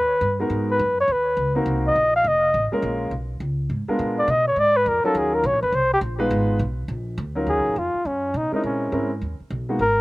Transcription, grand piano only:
0.40 G#3 B3 D#4 F#4 A#4
1.55 A#3 C4 D#4 F#4 A#4
2.72 G#3 A#3 C#4 F4 A#4
3.88 G#3 B3 D4 F4 A#4
5.04 F#3 C#4 D#4 F4 A#4
6.19 G#3 B3 D#4 F4 B4
7.35 F#3 C#4 D#4 F4 A#4
8.52 G#3 C4 C#4 E4 A#4
8.92 G#3 C4 C#4 E4 A#4
9.69 G#3 A#3 B3 D#4 F#4

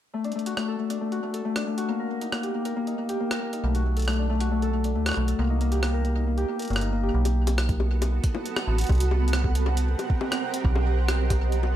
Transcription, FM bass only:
3.64 B1
4.95 D2
5.17 B1
5.39 C2
6.70 G1
7.14 B1
8.68 A1
8.89 C2
10.65 B1

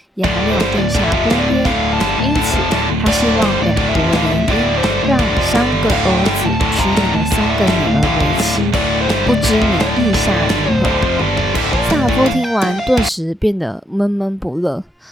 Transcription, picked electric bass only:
0.24 D1
0.59 G1
0.77 D1
0.94 D1
1.12 F1
1.30 D1
1.49 D1
1.65 D1
2.00 G1
2.18 D1
2.35 D1
2.54 F1
2.72 D1
2.90 D1
3.06 D1
3.41 G1
3.59 D1
3.77 D1
3.95 F1
4.12 D1
4.30 D1
4.47 D1
4.83 G1
5.02 D1
5.19 D1
5.37 F1
5.53 G1
5.90 D1
6.25 G1
6.43 D1
6.61 D1
6.78 F1
6.96 D1
7.14 D1
7.32 D1
7.67 G1
7.84 D1
8.02 D1
8.21 F1
8.37 D1
8.55 D1
8.73 D1
9.08 G1
9.26 D1
9.43 D1
9.61 F1
9.79 D1
9.96 D1
10.14 D1
10.50 G1
10.68 D1
10.84 D1
11.03 F1
11.20 G1
11.55 D1
11.73 A#1
11.91 D1
12.08 A1
12.98 D1

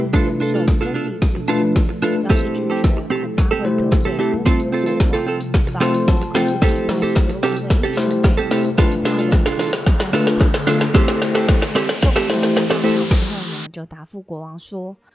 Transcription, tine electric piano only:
0.13 A3 D4 F4 B4
1.49 A3 D4 F4 B4
2.03 A3 D4 F4 B4
2.30 A3 E4 G4 C5
3.65 A3 E4 G4 C5
4.19 A3 E4 G4 A4
4.46 A3 C4 F4 C5
5.81 A3 C4 F4 C5 C6
6.08 A5
6.35 A3 C4 F4 C5 G5
6.62 A3 E4 G4 C5
7.97 A3 E4 G4 C5
8.51 A3 E4 G4 C5
8.78 A3 D4 F4 B4
10.13 A3 D4 F4 B4
10.67 A3 D4 F4 A4
10.94 A3 E4 G4 C5
12.30 A3 E4 G4 C5
12.84 A3 E4 G4 C5

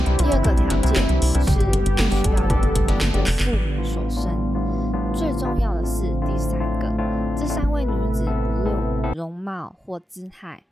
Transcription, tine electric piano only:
0.06 C3 G3 C4 D4 E4
0.45 C3 G3 C4 D4 E4
0.83 C3 G3 C4 D4 E4
1.34 G2 G3 C4 D4 E4
1.73 G2 G3 B3 D4 G4
2.11 G2 G3 B3 D4 G4
2.50 G2 G3 B3 D4 G4
2.88 G2 G3 B3 D4 G4
3.14 G2 G3 B3 D4 G4
3.78 A2 G3 B3 D4 F4
4.17 A2 G3 B3 D4 F4
4.55 A2 G3 B3 D4 F4
4.94 A2 G3 B3 D4 F4
5.45 G3 B3 D4 F4
5.83 A2 A3 C4 D4 F4
6.22 A2 A3 C4 D4 F4
6.60 A2 A3 C4 D4 F4
6.98 A2 A3 C4 D4 F4
7.50 A2 A3 C4 D4 F4
7.88 A2 B3 C4 E4 A4
8.27 A2 B3 C4 E4 A4
8.65 A2 B3 C4 E4 A4
9.04 A2 B3 C4 E4 A4

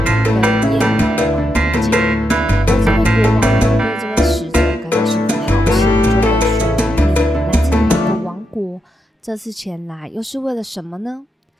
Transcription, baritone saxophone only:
0.05 F3
0.42 G3
0.80 G3
1.55 F3
1.93 F3
2.30 E3
2.86 G3
3.05 F3
3.42 G3
3.79 G3
4.54 F3

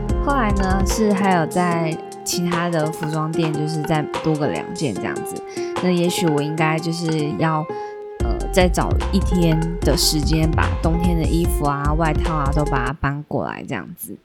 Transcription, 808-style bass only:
0.09 F1
0.50 F1
0.70 F1
0.80 F1
8.20 F1
8.61 F1
8.91 C2
9.21 F1
9.62 D#1
9.72 F1
9.82 F1
10.23 F1
10.43 F1
10.53 F2
10.73 G1
10.84 F1
11.04 F1
11.24 F1
11.44 F1
11.85 F1
12.05 G1
12.15 F1
12.46 F1

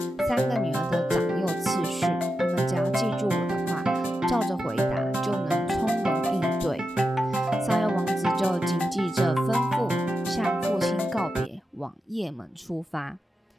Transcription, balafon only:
0.19 D5
0.37 C5
0.56 E5
0.92 C5
1.11 A4
2.03 F5
2.21 E5
2.40 C5
2.77 D5
2.95 E5
3.87 F5
4.24 A5
4.41 G5
4.79 D5
4.97 E5
5.51 F5
5.70 G5
5.88 F5
6.07 E5
6.26 F5
6.44 E5
6.99 G5
7.17 A5
7.36 G5
7.47 F5
7.52 E5
7.71 F5
8.08 G5
8.27 A5
8.81 G5
9.37 C6
9.55 B5
9.72 A5
10.45 F5
10.65 D5
10.82 C5
10.99 E5

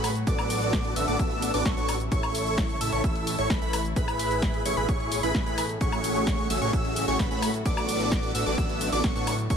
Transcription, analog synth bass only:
Already playing: A2
0.27 A1
0.96 A1
1.08 A1
1.19 A1
1.54 A1
1.66 A1
1.77 A1
2.12 A1
2.81 A1
2.92 A1
3.04 A1
3.39 A1
3.50 A1
3.62 A1
3.96 A1
4.65 A1
4.77 A1
4.89 A1
5.23 A1
5.35 A1
5.46 A2
5.81 A1
6.50 A1
6.62 A1
6.73 A1
7.08 A1
7.19 A1
7.31 A2
7.66 A1
8.35 A1
8.46 A1
8.58 A1
8.92 A1
9.04 A1
9.16 A2
9.50 A1

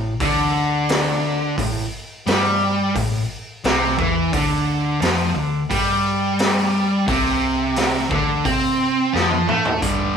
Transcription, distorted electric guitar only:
Already playing: A2
0.20 D3
1.58 A2
2.26 G3
2.95 A2
3.65 C3
3.98 E3
4.33 D3
5.02 F3
5.36 D3
5.70 G3
7.08 C3
8.11 D3
8.45 C4
9.13 F3
9.47 A3
9.82 G2 D3 G3

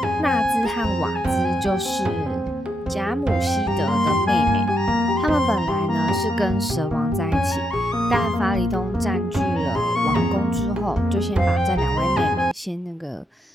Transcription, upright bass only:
0.03 F2
0.44 D#2
0.84 F2
1.25 F2
1.65 D#2
2.06 F2
2.46 D#2
2.86 F2
3.27 F2
3.67 G2
4.07 F2
4.47 G2
4.88 F2
5.28 F2
5.67 G2
6.08 F2
6.49 G2
6.70 C3
6.91 A#2
7.12 G2
7.32 F2
7.73 A#1
8.14 F2
8.55 A#1
8.95 F2
9.35 F2
9.75 A#1
10.15 F2
10.56 A#1
10.96 F2
11.36 F2
11.76 C2
12.16 F2

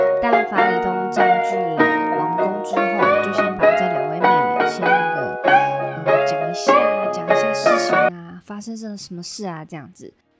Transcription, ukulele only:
Already playing: F#4 A#4 C#5 F5
0.29 F#4 A#4 F5
0.55 F#4 A#4 D#5
0.92 F#4 A#4
1.16 F#4 A#4 D#5 F5
1.52 F#4 A#4 F5
1.77 F#4 A#4 D#5 F5
2.12 F#4 A#4 F5
2.38 F#4 A#4 D#5 F5
2.73 A#4 F5
2.98 F#4 G#4 B4 D#5
3.35 F#4 G#4 D#5
3.60 F#4 G#4 B4 D#5
3.95 F#4 G#4 D#5
4.20 F#4 G#4 B4 D#5
4.56 F#4 G#4 D#5
4.81 F#4 G#4 B4 D#5
5.18 F#4 G#4 D#5
5.44 F4 G#4 C#5 D#5
5.80 F4 G#4 D#5
6.06 F4 G#4 C#5 D#5
6.41 F4 G#4 D#5
6.66 F4 G#4 C#5 D#5
7.03 F4 G#4 D#5
7.28 F4 G#4 C#5 D#5
7.64 F4 G#4 D#5
7.89 F#4 A#4 D#5 F#5

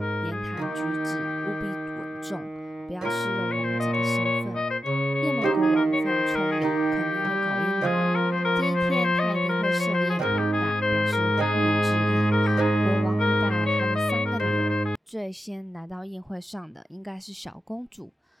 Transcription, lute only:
Already playing: G#2 C4 D#4
0.57 A#3 D#4
0.61 D#3
3.01 A#2 A#3 C#4 F4
4.86 C#3
5.42 D#3 A#3 D#4 G4
6.62 A#3 D#4 G4
7.25 G3
7.81 F3 G#3 C4 F4
10.19 G#2 G#3 C4 D#4
11.38 G#3 C4 D#4
12.57 G#3 C4 D#4
14.40 G#2

